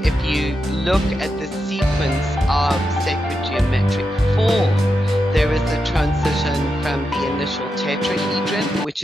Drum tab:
CC |------------|x-----------|------------|------------|
HH |x-x-x-x-x-x-|--x-x-x-x-x-|x-x-x-x-x-x-|x-x-x-x-x-x-|
SD |------o-----|------o-----|------o-----|------o-----|
BD |o-----o-----|o---o-------|o---o-------|o---o-------|

CC |------------|
HH |------------|
SD |------oo-ooo|
BD |------------|